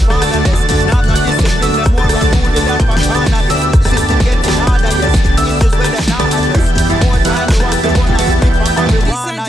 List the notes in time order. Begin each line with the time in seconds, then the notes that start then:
0.10 D2 A3 D4 F#4 D5 A5 A6, cross-stick, snare, closed hi-hat, cabasa
0.22 cross-stick, open hi-hat, cabasa
0.33 D2 A3 D4 F#4 D5 A5 A6, closed hi-hat, cabasa
0.45 kick, snare, closed hi-hat, cabasa
0.57 closed hi-hat, cabasa
0.69 D2 A3 D4 F#4 D5 A5 A6, open hi-hat, cabasa
0.80 closed hi-hat, cabasa
0.92 D2 A3 D4 F#4 D5 F#5 F#6, kick, closed hi-hat, cabasa
1.04 closed hi-hat, cabasa
1.16 open hi-hat, cabasa
1.27 D2 A3 D4 F#4 D5 A5 A6, closed hi-hat, cabasa
1.39 kick, snare, closed hi-hat, cabasa
1.51 closed hi-hat, cabasa
1.62 D2 A3 D4 F#4 D5 E5 E6, open hi-hat, cabasa
1.74 closed hi-hat, cabasa
1.86 kick, cross-stick, closed hi-hat, cabasa
1.98 D2 A3 D4 F#4 D5 A5 A6, cross-stick, closed hi-hat, cabasa
2.09 cross-stick, open hi-hat, cabasa
2.21 D2 A3 D4 F#4 D5 A5 A6, open hi-hat, cabasa
2.33 kick, snare, closed hi-hat, cabasa
2.44 snare, closed hi-hat, cabasa
2.56 D2 A3 D4 F#4 D5 A5 A6, open hi-hat, cabasa
2.68 closed hi-hat, cabasa
2.80 D2 B3 D4 G6, kick, closed hi-hat, cabasa
2.91 closed hi-hat, cabasa
3.03 open hi-hat, cabasa
3.15 D2 B3 D4 G4 D5 A5 A6, closed hi-hat, cabasa
3.26 kick, snare, closed hi-hat, cabasa
3.38 open hi-hat, cabasa
3.50 D2 B3 D4 G4 D5 E5 E6, open hi-hat, cabasa
3.62 closed hi-hat, cabasa
3.73 kick, cross-stick, closed hi-hat, cabasa
3.85 D2 B3 D4 G4 D5 A5 A6, cross-stick, snare, closed hi-hat, cabasa
3.97 cross-stick, open hi-hat, cabasa
4.08 D2 B3 D4 G4 D5 A5 A6, closed hi-hat, cabasa
4.20 kick, snare, closed hi-hat, cabasa
4.32 closed hi-hat, cabasa
4.44 D2 B3 D4 G4 D5 A5 A6, open hi-hat, cabasa
4.55 closed hi-hat, cabasa
4.67 D2 B3 G4 G5 G6, kick, closed hi-hat, cabasa
4.79 closed hi-hat, cabasa
4.91 open hi-hat, cabasa
5.02 D2 B3 D4 G4 D5 A5 A6, closed hi-hat, cabasa
5.14 kick, snare, closed hi-hat, cabasa
5.26 closed hi-hat, cabasa
5.37 D2 B3 D4 G4 D5 E5 E6, open hi-hat, cabasa
5.49 closed hi-hat, cabasa
5.61 kick, cross-stick, closed hi-hat, cabasa
5.73 D2 B3 D4 G4 D5 A5 A6, cross-stick, closed hi-hat, cabasa
5.84 cross-stick, open hi-hat, cabasa
5.96 open hi-hat, cabasa
6.08 snare, closed hi-hat, cabasa
6.19 D2 B3 D4 G4 D5 A5 A6, snare, closed hi-hat, cabasa
6.31 open hi-hat, cabasa
6.43 closed hi-hat, cabasa
6.54 E2 E3 G3 B3 E4 G4 E5 G5 G6, kick, closed hi-hat, cabasa
6.66 closed hi-hat, cabasa
6.78 open hi-hat, ride, cabasa
6.89 E2 E3 G3 B3 E4 G4 E5 A5 A6, closed hi-hat, cabasa
7.01 kick, snare, closed hi-hat, cabasa
7.13 open hi-hat, cabasa
7.24 E2 E3 G3 B3 E4 G4 E5 F#5 F#6, open hi-hat, ride, cabasa
7.37 closed hi-hat, cabasa
7.48 kick, cross-stick, closed hi-hat, cabasa
7.60 E2 B3 E4 G4 E5 A5 A6, cross-stick, snare, closed hi-hat, cabasa
7.72 cross-stick, open hi-hat, ride, cabasa
7.83 E2 E3 G3 B3 E4 G4 E5 A5 A6, closed hi-hat, cabasa
7.95 kick, snare, closed hi-hat, cabasa
8.06 E3 G3 B3 G4, closed hi-hat, cabasa
8.18 E2 E3 G3 B3 E4 F#4 G4 E5 A5 A6, open hi-hat, ride, cabasa
8.30 closed hi-hat, cabasa
8.41 E2 E3 G3 B3 E4 G4 E5 G5 G6, kick, closed hi-hat, cabasa
8.54 closed hi-hat, cabasa
8.66 open hi-hat, ride, cabasa
8.77 E2 E3 G3 B3 E4 G4 E5 A5 A6, closed hi-hat, cabasa
8.89 kick, snare, closed hi-hat, cabasa
9.01 closed hi-hat, cabasa